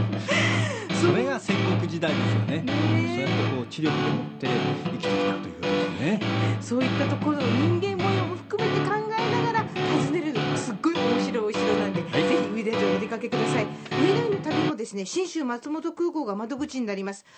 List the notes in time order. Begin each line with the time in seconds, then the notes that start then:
0.13 muted overdriven electric guitar stroke
0.31 A2 G3 C#4 E4
0.90 A2 G3 C#4 E4
1.09 muted overdriven electric guitar stroke
1.49 A2 G3 C#4 E4
2.08 A2 G3 C#4 E4
2.48 muted overdriven electric guitar stroke
2.68 A2 G3 C#4 E4
3.27 A2 G3 C#4 E4
3.46 muted overdriven electric guitar stroke
3.86 D3 A3 C4 F#4
4.45 D3 A3 C4 F#4
4.86 muted overdriven electric guitar stroke
5.03 G3 D4 F4 B4
5.63 G3 D4 F4 B4
5.82 muted overdriven electric guitar stroke
6.22 A2 G3 C#4 E4
6.81 A2 G3 C#4 E4
7.21 muted overdriven electric guitar stroke
7.41 A2 G3 C#4 E4
8.00 A2 G3 C#4 E4
8.19 muted overdriven electric guitar stroke
8.59 D3 A3 C4 F#4
9.18 D3 A3 C4 F#4
9.58 muted overdriven electric guitar stroke
9.76 D3 A3 C4 F#4
10.36 D3 A3 C4 F#4
10.55 muted overdriven electric guitar stroke
10.95 G3 D4 F4 B4
11.54 G3 D4 F4 B4
11.95 muted overdriven electric guitar stroke
12.14 G3 D4 F4 B4
12.73 G3 D4 F4 B4
12.92 muted overdriven electric guitar stroke
13.33 D3 A3 C4 F#4
13.92 D3 A3 C4 F#4
14.32 muted overdriven electric guitar stroke
14.51 D3 A3 C4 F#4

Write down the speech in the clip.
それが戦国時代ですよね。ねえ。そうやってこう知力でもって生きてきたということですね。そういったところを人間模様も含めて考えながら訪ねるすっごい面白いお城なんで、はい。ぜひ上田城お出かけください。上田への旅もですね信州松本空港が窓口になります。